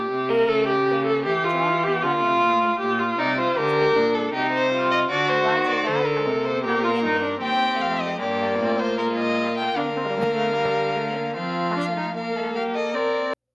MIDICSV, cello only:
0, 0, Header, 1, 2, 480
1, 0, Start_track
1, 0, Key_signature, -2, "minor"
1, 0, Tempo, 769231
1, 305, Time_signature, 3, 2, 24, 8
1, 4628, Tempo, 788436
1, 4629, Key_signature, -2, "major"
1, 8232, End_track
2, 0, Start_track
2, 0, Title_t, "Cello"
2, 0, Program_c, 0, 42
2, 65, Note_on_c, 0, 48, 58
2, 299, Note_off_c, 0, 48, 0
2, 305, Note_on_c, 0, 49, 74
2, 782, Note_on_c, 0, 52, 75
2, 792, Note_off_c, 0, 49, 0
2, 1264, Note_on_c, 0, 50, 63
2, 1273, Note_off_c, 0, 52, 0
2, 1384, Note_on_c, 0, 48, 62
2, 1394, Note_off_c, 0, 50, 0
2, 1504, Note_on_c, 0, 46, 70
2, 1514, Note_off_c, 0, 48, 0
2, 1625, Note_on_c, 0, 45, 61
2, 1634, Note_off_c, 0, 46, 0
2, 1742, Note_off_c, 0, 45, 0
2, 1745, Note_on_c, 0, 46, 74
2, 1981, Note_off_c, 0, 46, 0
2, 1988, Note_on_c, 0, 48, 71
2, 2222, Note_off_c, 0, 48, 0
2, 2227, Note_on_c, 0, 50, 78
2, 2461, Note_off_c, 0, 50, 0
2, 2466, Note_on_c, 0, 46, 62
2, 2700, Note_off_c, 0, 46, 0
2, 2704, Note_on_c, 0, 48, 64
2, 3176, Note_off_c, 0, 48, 0
2, 3185, Note_on_c, 0, 50, 75
2, 3421, Note_off_c, 0, 50, 0
2, 3425, Note_on_c, 0, 51, 69
2, 3664, Note_on_c, 0, 50, 76
2, 3673, Note_off_c, 0, 51, 0
2, 3904, Note_on_c, 0, 48, 66
2, 3914, Note_off_c, 0, 50, 0
2, 4145, Note_on_c, 0, 46, 66
2, 4155, Note_off_c, 0, 48, 0
2, 4387, Note_on_c, 0, 43, 66
2, 4396, Note_off_c, 0, 46, 0
2, 4626, Note_off_c, 0, 43, 0
2, 4630, Note_on_c, 0, 39, 55
2, 4851, Note_off_c, 0, 39, 0
2, 4870, Note_on_c, 0, 41, 55
2, 5101, Note_off_c, 0, 41, 0
2, 5107, Note_on_c, 0, 43, 69
2, 5345, Note_on_c, 0, 45, 62
2, 5355, Note_off_c, 0, 43, 0
2, 5582, Note_on_c, 0, 46, 59
2, 5591, Note_off_c, 0, 45, 0
2, 6053, Note_off_c, 0, 46, 0
2, 6057, Note_on_c, 0, 50, 59
2, 7032, Note_on_c, 0, 53, 54
2, 7041, Note_off_c, 0, 50, 0
2, 7518, Note_off_c, 0, 53, 0
2, 8232, End_track
0, 0, End_of_file